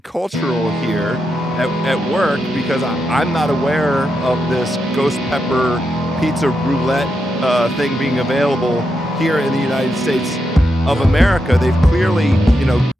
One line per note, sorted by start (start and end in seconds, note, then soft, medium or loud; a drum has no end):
0.34 1.98 E2 medium
0.66 1.62 G#3 medium
0.99 1.95 F#3 medium
1.31 2.28 B3 medium
1.63 2.59 G#3 medium
1.95 3.56 F#3 medium
2.28 3.86 B3 medium
2.60 3.24 G#3 medium
2.92 4.54 E2 medium
3.24 4.19 G#3 medium
3.56 4.51 F#3 medium
3.87 4.82 B3 medium
4.19 5.15 G#3 medium
4.51 6.11 F#3 medium
4.83 6.43 B3 medium
5.15 5.79 G#3 medium
5.48 7.07 E2 medium
5.80 6.73 G#3 medium
6.11 7.05 F#3 medium
6.44 7.38 B3 medium
6.74 7.69 G#3 medium
7.06 8.66 F#3 medium
7.39 8.96 B3 medium
7.71 8.33 G#3 medium
8.01 9.61 E2 medium
8.34 9.28 G#3 medium
8.66 9.60 F#3 medium
8.97 9.92 B3 medium
9.29 10.24 G#3 medium
9.60 10.59 F#3 medium
9.92 10.89 B3 medium
10.25 10.57 G#3 medium
10.56 12.15 E2 medium
10.56 10.86 E2 loud
10.56 kick loud
10.56 floor tom medium
10.89 11.83 B3 medium
11.04 11.33 G#1 medium
11.04 floor tom medium
11.20 12.14 F#3 medium
11.20 kick loud
11.20 snare medium
11.51 11.96 E2 medium
11.51 12.46 D4 medium
11.51 floor tom medium
11.83 12.77 B3 medium
11.83 kick loud
11.83 floor tom medium
11.83 mid tom medium
12.00 12.43 G#2 medium
12.15 12.92 F#3 medium
12.32 floor tom medium
12.47 12.76 D2 medium
12.47 12.92 D4 medium
12.47 kick loud
12.47 snare medium
12.63 mid tom medium
12.78 12.92 B3 medium
12.78 mid tom medium